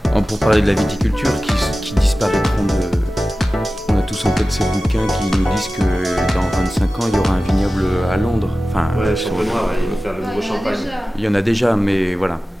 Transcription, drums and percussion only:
0.05 kick loud
0.05 closed hi-hat medium
0.05 tambourine soft
0.18 closed hi-hat soft
0.28 snare soft
0.28 open hi-hat medium
0.28 open hi-hat loud
0.28 tambourine medium
0.42 closed hi-hat medium
0.42 tambourine soft
0.53 kick loud
0.53 snare loud
0.53 clap loud
0.53 closed hi-hat medium
0.53 tambourine soft
0.66 closed hi-hat soft
0.66 open hi-hat medium
0.77 closed hi-hat medium
0.77 open hi-hat loud
0.77 tambourine medium
0.90 snare soft
0.90 closed hi-hat medium
0.90 tambourine soft
1.01 kick loud
1.01 closed hi-hat medium
1.01 tambourine soft
1.25 closed hi-hat medium
1.25 open hi-hat loud
1.25 tambourine medium
1.38 snare soft
1.38 closed hi-hat medium
1.38 tambourine soft
1.49 kick loud
1.49 snare loud
1.49 clap loud
1.49 closed hi-hat medium
1.49 tambourine soft
1.61 closed hi-hat soft
1.73 closed hi-hat medium
1.73 open hi-hat loud
1.73 tambourine medium
1.86 closed hi-hat medium
1.86 tambourine soft
1.97 kick loud
1.97 closed hi-hat medium
1.97 tambourine soft
2.10 closed hi-hat soft
2.20 closed hi-hat medium
2.20 open hi-hat loud
2.20 tambourine medium
2.34 closed hi-hat medium
2.34 tambourine soft
2.44 kick loud
2.44 snare loud
2.44 clap loud
2.44 closed hi-hat medium
2.44 tambourine soft
2.58 closed hi-hat soft
2.58 open hi-hat medium
2.69 kick medium
2.69 closed hi-hat medium
2.69 open hi-hat loud
2.69 tambourine medium
2.82 closed hi-hat medium
2.82 tambourine soft
2.93 kick loud
2.93 closed hi-hat medium
2.93 tambourine soft
3.05 closed hi-hat soft
3.17 snare medium
3.17 closed hi-hat medium
3.17 open hi-hat loud
3.17 tambourine medium
3.30 closed hi-hat medium
3.30 tambourine soft
3.41 kick loud
3.41 snare loud
3.41 clap loud
3.41 closed hi-hat medium
3.41 closed hi-hat loud
3.41 tambourine soft
3.65 closed hi-hat medium
3.65 open hi-hat loud
3.65 tambourine medium
3.78 closed hi-hat medium
3.78 tambourine soft
3.89 kick loud
3.89 closed hi-hat medium
3.89 tambourine soft
4.01 closed hi-hat soft
4.13 snare soft
4.13 open hi-hat loud
4.13 open hi-hat medium
4.13 tambourine medium
4.26 closed hi-hat medium
4.26 tambourine soft
4.36 kick loud
4.36 snare loud
4.36 clap loud
4.36 closed hi-hat medium
4.36 tambourine soft
4.49 closed hi-hat soft
4.49 open hi-hat medium
4.61 closed hi-hat medium
4.61 open hi-hat loud
4.61 tambourine medium
4.74 snare soft
4.74 closed hi-hat medium
4.74 tambourine soft
4.84 kick loud
4.84 closed hi-hat medium
4.84 tambourine soft
5.09 closed hi-hat medium
5.09 open hi-hat loud
5.09 tambourine medium
5.22 snare soft
5.22 closed hi-hat medium
5.22 tambourine soft
5.33 kick loud
5.33 snare loud
5.33 clap loud
5.33 closed hi-hat medium
5.33 tambourine soft
5.45 closed hi-hat soft
5.57 closed hi-hat medium
5.57 open hi-hat loud
5.57 tambourine medium
5.70 closed hi-hat medium
5.70 tambourine soft
5.81 kick loud
5.81 closed hi-hat medium
5.81 tambourine soft
5.94 closed hi-hat soft
6.05 closed hi-hat medium
6.05 open hi-hat loud
6.05 tambourine medium
6.18 closed hi-hat soft
6.18 tambourine soft
6.28 kick loud
6.28 snare loud
6.28 clap loud
6.28 closed hi-hat medium
6.28 tambourine soft
6.42 closed hi-hat soft
6.42 open hi-hat medium
6.52 kick medium
6.52 closed hi-hat medium
6.52 open hi-hat loud
6.52 tambourine medium
6.66 closed hi-hat medium
6.66 tambourine soft
6.77 kick loud
6.77 closed hi-hat medium
6.77 tambourine soft
6.90 closed hi-hat soft
7.00 snare medium
7.00 closed hi-hat medium
7.00 open hi-hat loud
7.00 tambourine medium
7.14 closed hi-hat soft
7.14 tambourine soft
7.24 kick loud
7.24 snare loud
7.24 clap loud
7.24 closed hi-hat medium
7.49 kick loud
7.49 crash medium

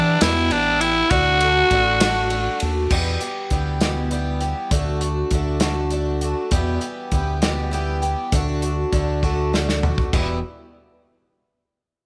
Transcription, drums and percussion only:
0.21 snare loud
0.21 ride loud
0.51 ride medium
0.81 ride medium
1.10 kick loud
1.10 ride loud
1.41 ride medium
1.71 kick medium
1.71 ride medium
2.00 snare loud
2.00 ride loud
2.30 ride medium
2.60 ride medium
2.90 kick loud
2.90 crash loud
3.21 closed hi-hat medium
3.50 kick medium
3.50 closed hi-hat medium
3.81 snare loud
3.81 closed hi-hat medium
4.11 closed hi-hat medium
4.41 closed hi-hat medium
4.71 kick loud
4.71 closed hi-hat loud
5.01 closed hi-hat medium
5.31 kick medium
5.31 closed hi-hat medium
5.60 snare loud
5.60 closed hi-hat loud
5.90 closed hi-hat medium
6.21 closed hi-hat medium
6.51 kick loud
6.51 closed hi-hat medium
6.81 closed hi-hat medium
7.12 kick medium
7.12 closed hi-hat medium
7.42 snare loud
7.42 closed hi-hat medium
7.73 closed hi-hat medium
8.03 closed hi-hat medium
8.32 kick loud
8.32 closed hi-hat medium
8.62 closed hi-hat medium
8.93 kick medium
8.93 closed hi-hat medium
9.23 kick medium
9.54 snare medium
9.69 snare medium
9.83 floor tom medium
9.98 kick medium
10.13 kick loud
10.13 crash medium

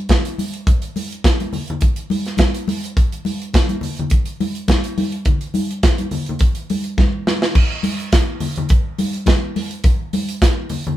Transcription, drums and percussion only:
0.09 kick loud
0.09 snare loud
0.09 closed hi-hat medium
0.09 high conga medium
0.25 closed hi-hat medium
0.38 open hi-hat medium
0.38 high conga medium
0.54 closed hi-hat soft
0.67 kick loud
0.67 closed hi-hat medium
0.67 muted conga soft
0.82 closed hi-hat soft
0.96 open hi-hat medium
0.96 high conga medium
1.12 closed hi-hat soft
1.24 kick loud
1.24 snare loud
1.24 closed hi-hat medium
1.24 muted conga soft
1.40 closed hi-hat soft
1.40 high conga medium
1.53 open hi-hat medium
1.53 muted conga soft
1.53 low conga medium
1.68 closed hi-hat soft
1.68 low conga medium
1.81 kick loud
1.81 closed hi-hat medium
1.81 muted conga soft
1.96 closed hi-hat medium
2.10 open hi-hat medium
2.10 muted conga soft
2.10 high conga medium
2.25 snare soft
2.25 closed hi-hat soft
2.37 kick loud
2.37 snare loud
2.37 closed hi-hat medium
2.37 high conga medium
2.54 closed hi-hat medium
2.68 open hi-hat medium
2.68 muted conga soft
2.68 high conga medium
2.84 closed hi-hat soft
2.97 kick loud
2.97 closed hi-hat medium
3.12 closed hi-hat soft
3.25 open hi-hat medium
3.25 muted conga soft
3.25 high conga medium
3.42 closed hi-hat soft
3.53 kick loud
3.53 snare loud
3.53 closed hi-hat medium
3.53 muted conga soft
3.69 closed hi-hat soft
3.69 high conga medium
3.81 open hi-hat medium
3.81 muted conga soft
3.81 low conga medium
3.97 closed hi-hat soft
3.97 low conga medium
4.10 kick loud
4.10 closed hi-hat medium
4.10 muted conga soft
4.26 closed hi-hat medium
4.40 open hi-hat medium
4.40 muted conga soft
4.40 high conga medium
4.55 closed hi-hat soft
4.68 kick loud
4.68 snare loud
4.68 closed hi-hat medium
4.68 high conga medium
4.84 closed hi-hat medium
4.98 open hi-hat medium
4.98 muted conga soft
4.98 high conga medium
5.12 closed hi-hat medium
5.25 kick loud
5.25 closed hi-hat medium
5.25 muted conga soft
5.25 low conga medium
5.41 closed hi-hat soft
5.54 open hi-hat medium
5.54 muted conga soft
5.54 high conga medium
5.71 closed hi-hat soft
5.83 kick loud
5.83 snare loud
5.83 closed hi-hat medium
5.98 closed hi-hat soft
5.98 high conga medium
6.11 open hi-hat medium
6.11 muted conga soft
6.11 low conga medium
6.26 closed hi-hat soft
6.26 low conga medium
6.39 kick loud
6.39 closed hi-hat medium
6.55 closed hi-hat medium
6.70 open hi-hat medium
6.70 muted conga soft
6.70 high conga medium
6.84 closed hi-hat soft
6.98 kick loud
6.98 snare medium
6.98 muted conga soft
6.98 high conga medium
7.27 snare medium
7.27 high conga medium
7.42 snare loud
7.55 kick loud
7.55 crash loud
7.55 muted conga soft
7.83 open hi-hat medium
7.83 high conga medium
8.00 closed hi-hat medium
8.12 kick loud
8.12 snare loud
8.12 closed hi-hat loud
8.40 open hi-hat medium
8.40 muted conga soft
8.40 low conga medium
8.56 closed hi-hat soft
8.56 low conga medium
8.69 kick loud
8.69 closed hi-hat medium
8.69 muted conga soft
8.98 open hi-hat medium
8.98 high conga medium
9.13 closed hi-hat soft
9.26 kick loud
9.26 snare loud
9.26 closed hi-hat medium
9.26 muted conga soft
9.26 high conga medium
9.56 open hi-hat medium
9.56 muted conga soft
9.56 high conga medium
9.71 closed hi-hat medium
9.84 kick loud
9.84 closed hi-hat medium
9.84 muted conga soft
10.13 open hi-hat medium
10.13 muted conga soft
10.13 high conga medium
10.28 closed hi-hat soft
10.42 kick loud
10.42 snare loud
10.42 closed hi-hat medium
10.69 open hi-hat medium
10.69 muted conga soft
10.69 low conga medium
10.84 closed hi-hat soft
10.84 low conga medium

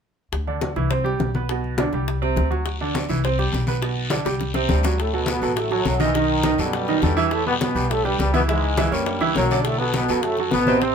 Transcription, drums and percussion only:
0.32 high bongo medium
0.32 high conga soft
0.48 high conga soft
0.61 high bongo medium
0.61 high conga medium
0.76 high bongo soft
0.76 high conga soft
0.91 high bongo medium
0.91 high conga soft
1.06 high bongo soft
1.06 high conga soft
1.20 high bongo soft
1.20 low bongo medium
1.20 high conga medium
1.35 high bongo soft
1.35 high conga medium
1.49 high bongo medium
1.64 high conga soft
1.78 high bongo medium
1.78 high conga loud
1.93 high bongo soft
1.93 high conga soft
2.08 high bongo medium
2.08 high conga soft
2.22 high bongo soft
2.22 high conga soft
2.36 high bongo soft
2.36 low bongo medium
2.36 high conga medium
2.52 high bongo soft
2.52 high conga soft
2.66 high bongo medium
2.66 high conga soft
2.66 long guiro medium
2.81 high conga soft
2.95 high bongo soft
2.95 high conga loud
2.95 short guiro medium
3.09 high bongo soft
3.09 high conga soft
3.09 short guiro medium
3.24 high bongo medium
3.24 high conga soft
3.24 long guiro medium
3.39 high bongo soft
3.39 high conga soft
3.52 high bongo soft
3.52 low bongo medium
3.52 high conga medium
3.52 short guiro medium
3.67 high bongo soft
3.67 high conga medium
3.67 short guiro medium
3.81 high bongo medium
3.81 high conga soft
3.81 long guiro medium
3.96 high conga soft
4.10 high bongo medium
4.10 high conga loud
4.10 short guiro medium
4.25 high bongo medium
4.25 high conga soft
4.25 short guiro medium
4.39 low bongo medium
4.39 high conga soft
4.39 long guiro medium
4.54 low bongo medium
4.54 high conga soft
4.69 low bongo medium
4.69 high conga medium
4.69 short guiro medium
4.83 low bongo medium
4.83 high conga soft
4.83 short guiro medium
4.98 high bongo medium
4.98 high conga soft
4.98 long guiro medium
5.13 high conga soft
5.26 high bongo medium
5.26 high conga medium
5.26 short guiro medium
5.42 high bongo soft
5.42 high conga soft
5.42 short guiro medium
5.56 high bongo medium
5.56 high conga soft
5.56 long guiro medium
5.70 high bongo soft
5.70 high conga soft
5.85 high bongo soft
5.85 low bongo medium
5.85 high conga medium
5.85 short guiro medium
6.00 high bongo soft
6.00 high conga medium
6.00 short guiro medium
6.15 high bongo medium
6.15 high conga soft
6.15 long guiro medium
6.29 high conga soft
6.43 high bongo medium
6.43 high conga medium
6.43 short guiro medium
6.58 high bongo soft
6.58 high conga soft
6.58 short guiro medium
6.73 high bongo medium
6.73 high conga soft
6.73 long guiro medium
6.88 high bongo soft
6.88 high conga soft
7.02 high bongo soft
7.02 low bongo medium
7.02 high conga medium
7.02 short guiro medium
7.17 high bongo soft
7.17 high conga soft
7.17 short guiro medium
7.31 high bongo medium
7.31 high conga soft
7.31 long guiro medium
7.47 high conga soft
7.61 high bongo medium
7.61 high conga loud
7.61 short guiro medium
7.76 high bongo soft
7.76 high conga soft
7.76 short guiro medium
7.90 high bongo medium
7.90 high conga soft
7.90 long guiro medium
8.05 high bongo soft
8.05 high conga soft
8.19 high bongo soft
8.19 low bongo medium
8.19 high conga medium
8.19 short guiro medium
8.34 high bongo soft
8.34 high conga medium
8.34 short guiro medium
8.49 high bongo medium
8.49 high conga soft
8.49 long guiro medium
8.63 high conga soft
8.77 high bongo medium
8.77 high conga loud
8.77 short guiro medium
8.92 high bongo soft
8.92 high conga soft
8.92 short guiro medium
9.06 high bongo medium
9.06 high conga soft
9.06 long guiro medium
9.21 high bongo soft
9.21 high conga soft
9.35 high bongo soft
9.35 low bongo medium
9.35 high conga medium
9.35 short guiro medium
9.51 high bongo soft
9.51 high conga soft
9.51 short guiro medium
9.65 high bongo medium
9.65 high conga soft
9.65 long guiro medium
9.79 high conga soft
9.94 high bongo medium
9.94 high conga medium
9.94 short guiro medium
10.09 high bongo soft
10.09 high conga soft
10.09 short guiro medium
10.23 high bongo medium
10.23 high conga soft
10.23 long guiro medium
10.37 high bongo soft
10.37 high conga soft
10.51 high bongo soft
10.51 low bongo medium
10.51 high conga medium
10.51 short guiro medium
10.66 high bongo soft
10.66 high conga medium
10.66 short guiro medium
10.82 high bongo medium
10.82 high conga soft
10.82 long guiro medium

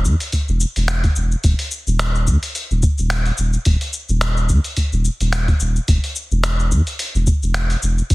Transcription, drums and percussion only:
0.05 kick medium
0.05 shaker medium
0.20 open hi-hat soft
0.20 shaker soft
0.32 kick medium
0.32 open hi-hat medium
0.32 shaker soft
0.48 shaker soft
0.61 shaker medium
0.76 open hi-hat soft
0.76 shaker soft
0.88 finger snap loud
0.88 open hi-hat medium
0.88 shaker soft
1.04 kick loud
1.04 open hi-hat soft
1.04 shaker soft
1.16 shaker medium
1.32 shaker soft
1.44 kick loud
1.44 open hi-hat medium
1.44 shaker soft
1.59 open hi-hat soft
1.59 shaker soft
1.71 shaker medium
1.87 shaker soft
1.99 finger snap loud
1.99 open hi-hat medium
1.99 shaker soft
2.15 shaker soft
2.27 kick medium
2.27 shaker medium
2.43 open hi-hat soft
2.43 shaker soft
2.55 open hi-hat medium
2.55 shaker soft
2.71 shaker soft
2.83 kick loud
2.83 shaker medium
2.98 shaker soft
3.10 finger snap loud
3.10 open hi-hat medium
3.10 shaker soft
3.25 open hi-hat soft
3.25 shaker soft
3.38 shaker medium
3.53 shaker soft
3.65 kick loud
3.65 open hi-hat medium
3.65 shaker soft
3.81 open hi-hat soft
3.81 shaker soft
3.93 shaker medium
4.09 shaker soft
4.21 finger snap loud
4.21 open hi-hat medium
4.21 shaker soft
4.37 shaker soft
4.49 kick medium
4.49 shaker medium
4.64 open hi-hat soft
4.64 shaker soft
4.77 kick medium
4.77 open hi-hat medium
4.77 shaker soft
4.93 shaker soft
5.05 shaker medium
5.21 open hi-hat soft
5.21 shaker soft
5.33 finger snap medium
5.33 open hi-hat medium
5.33 shaker soft
5.48 kick loud
5.48 open hi-hat soft
5.48 shaker soft
5.60 shaker medium
5.76 shaker soft
5.88 kick loud
5.88 open hi-hat medium
5.88 shaker soft
6.04 open hi-hat soft
6.04 shaker soft
6.16 shaker medium
6.31 shaker soft
6.44 finger snap loud
6.44 open hi-hat medium
6.44 shaker soft
6.60 shaker soft
6.72 kick medium
6.72 shaker medium
6.87 open hi-hat soft
6.87 shaker soft
6.99 open hi-hat medium
6.99 shaker soft
7.15 shaker soft
7.27 kick loud
7.27 shaker medium
7.43 shaker soft
7.54 finger snap medium
7.54 open hi-hat medium
7.54 shaker soft
7.70 open hi-hat soft
7.70 shaker soft
7.83 shaker medium
7.98 shaker soft
8.10 kick loud
8.10 open hi-hat medium
8.10 shaker soft

